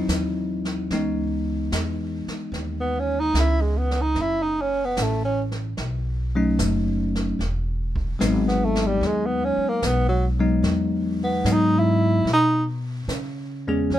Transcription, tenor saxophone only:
2.80 B3
2.99 C#4
3.20 D#4
3.40 E4
3.61 G#3
3.78 B3
4.02 D#4
4.21 E4
4.43 D#4
4.61 C#4
4.84 B3
5.02 A3
5.25 C#4
8.48 B3
8.64 A3
8.87 G3
9.06 G#3
9.26 B3
9.44 C#4
9.69 A#3
9.87 B3
10.08 F#3
11.24 B3
11.52 D#4
11.79 E4
12.33 D#4
13.94 C#4

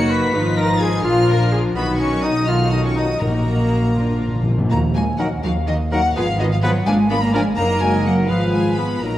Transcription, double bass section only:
Already playing: F#1
0.34 G#1
1.04 A#1
1.76 B1
3.21 A#1
4.71 D#2
5.44 D#2
6.16 G#1
6.87 G#1
7.57 F#1
8.28 G#1
9.02 A#1

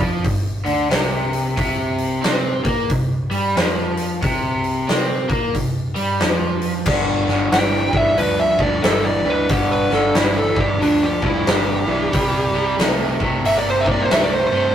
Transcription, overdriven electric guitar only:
0.00 F3
0.23 G2
0.65 D3
0.90 C3
1.57 C3
2.22 C4
2.64 A#3
2.90 C3
3.31 G3
3.56 F3
4.22 C3
4.88 C4
5.29 A#3
5.54 C3
5.95 G3
6.20 F3
6.86 G2 D3
7.27 G2 D3
7.52 G2 E3
7.92 G2 E3
8.17 G2 F3
8.58 G2 F3
8.83 G2 E3
9.24 G2 E3
9.49 G2 D3
9.90 G2 D3
10.15 G2 E3
10.55 G2 E3
10.80 G2 F3
11.21 G2 F3
11.46 G2 E3
11.87 G2 E3
12.12 C3 G3
12.54 C3 G3
12.79 C3 A3
13.20 C3 A3
13.44 C3 A#3
13.85 C3 A#3
14.10 C3 A3
14.51 C3 A3

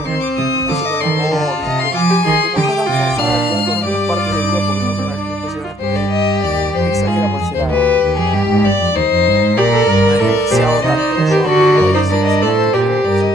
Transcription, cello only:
0.06 D#3
0.38 C3
0.70 D3
1.02 D#3
1.33 D3
1.64 C3
1.95 F3
2.26 D#3
2.57 D3
2.88 C3
3.20 A#2
3.52 G#2
3.85 G2
5.80 G2
6.44 D#2
6.76 F2
6.92 G2
7.09 G#2
7.24 G2
7.40 F2
7.56 D#2
7.72 D2
8.03 D#2
8.18 F2
8.33 G2
8.49 G#2
8.65 G2
8.81 F2
8.97 D#2
9.11 F2
9.27 G2
9.42 G#2
9.58 A#2
9.89 G2
10.20 A2
10.52 A#2
10.83 C3
11.16 D#3
11.47 D3
11.79 F#2
12.11 G2
12.43 A2
12.75 A#2
13.07 G2

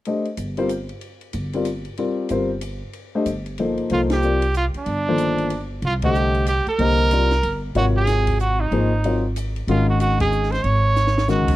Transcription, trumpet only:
3.93 F4
4.12 G4
4.57 F4
4.78 D4
5.85 F4
6.05 G4
6.48 G4
6.69 A#4
7.77 F#4
7.97 G#4
8.41 F#4
8.60 D#4
9.70 F4
9.90 F#4
10.01 F#4
10.21 G#4
10.51 C5
10.63 C#5
11.30 F#4

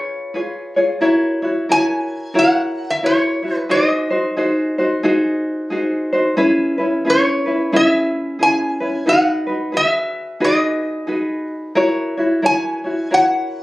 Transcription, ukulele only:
Already playing: F4 G#4 B4 C#5
0.34 F4 G#4 B4 C#5
0.76 F4 G#4 C#5
1.01 E4 F#4 A#4 C#5
1.42 E4 F#4 C#5
1.69 E4 F#4 A#4 C#5
2.34 E4 F#4 A#4 C#5
3.03 E4 F#4 A#4 C#5
3.42 E4 F#4 C#5
3.69 D#4 F#4 G#4 C5
4.10 D#4 F#4 C5
4.37 D#4 F#4 G#4 C5
4.78 D#4 F#4 C5
5.03 D#4 F#4 G#4 C5
5.70 D#4 F#4 G#4 C5
6.13 D#4 F#4 C5
6.37 C#4 E4 G#4 B4
6.78 C#4 E4 B4
7.05 C#4 E4 G#4 B4
7.46 C#4 E4 B4
7.72 C#4 E4 G#4 B4
8.39 C#4 E4 G#4 B4
8.80 C#4 E4 B4
9.06 D#4 F#4 G#4 B4
9.47 D#4 F#4 B4
9.72 F#4 G#4 B4
10.40 D#4 F#4 G#4 B4
11.07 D#4 F#4 G#4 B4
11.75 E4 F#4 A#4 C#5
12.17 E4 F#4 C#5
12.42 E4 F#4 A#4 C#5
12.84 E4 F#4 C#5
13.11 E4 F#4 A#4 C#5

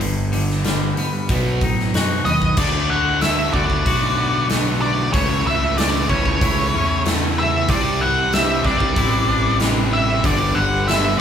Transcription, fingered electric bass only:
Already playing: G1
1.29 B1
1.62 A2
1.93 F#2
2.26 D#2
2.57 D2
3.54 D2
3.70 D2
3.86 B1
5.14 C#2
5.46 C#2
6.10 C#2
6.26 C#2
6.41 C#2
6.73 E2
7.69 C2
8.65 C2
8.81 C2
8.97 A1
10.25 G1
10.56 G1

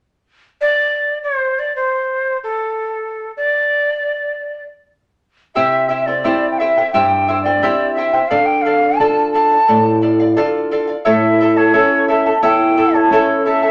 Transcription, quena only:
0.61 D5
1.24 C5
1.59 D5
1.76 C5
2.44 A4
3.37 D5
5.55 E5
6.01 E5
6.06 D5
6.51 G5
6.58 E5
6.92 G5
7.43 D5
7.93 E5
8.28 F5
8.46 G5
8.62 F5
8.98 A5
9.32 A5
11.06 E5
11.57 C#5
12.10 E5
12.43 G5
12.95 C#5
13.47 E5

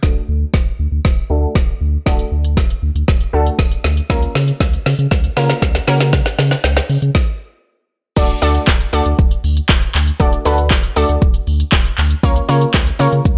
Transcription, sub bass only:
0.03 D1
0.28 D2
0.54 D1
0.79 D2
0.92 D2
1.05 D1
1.30 D2
1.55 D1
1.81 D2
2.06 D1
2.32 D2
2.57 D1
2.82 D2
2.95 D2
3.08 D1
3.34 D2
3.59 D1
3.84 D2
4.10 C#2
4.35 C#3
4.60 C#2
4.86 C#3
4.99 C#3
5.12 C#2
5.37 C#3
5.62 C#2
5.88 C#3
6.39 C#3
6.64 C#2
6.89 C#3
7.02 C#3
8.17 D1
8.42 D2
8.67 D1
8.93 D2
9.06 D2
9.19 D1
9.44 D2
9.69 D1
9.95 D2
10.20 D1
10.46 D2
10.71 D1
10.97 D2
11.09 D2
11.22 D1
11.47 D2
11.72 D1
11.98 D2
12.23 C#2
12.49 C#3
12.74 C#2
13.00 C#3
13.13 C#3
13.25 C#2

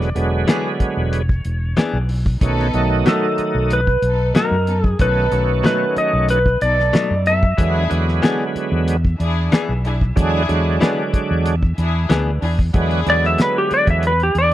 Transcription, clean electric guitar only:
0.48 E3 B3 D4 G#4
1.77 E3 B3 D4 G#4
3.06 B2 F#3 A3 D#4
4.35 B2 F#3 A3 D#4
5.64 B2 F#3 A3 D#4
6.93 B2 F#3 A3 D#4
8.23 E3 B3 D4 G#4
9.52 E3 B3 D4 G#4
10.81 E3 B3 D4 G#4
12.10 E3 B3 D4 G#4

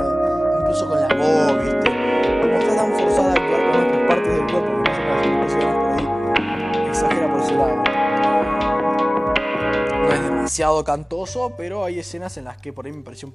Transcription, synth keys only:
Already playing: F#3 C#4 F4
1.11 A#3 B3 C#4 F#4 C#5
1.86 B3 B4
2.42 A#3 A#4
3.17 C#4 C#5
3.73 B3 B4
4.11 G#3 G#4
5.24 G#3 C#4 F4
6.36 E3 G#3 A#3 D#4
7.11 G#3 C#4 D#4
10.11 F#3 C#4 F4

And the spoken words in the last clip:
Eh, incluso con la voz, ¿viste? Como está tan forzada a actuar con otras partes del cuerpo que no son las expresiones, por ahí exagera por ese lado. No es demasiado cantoso, pero hay escenas en las que por ahí me pareció un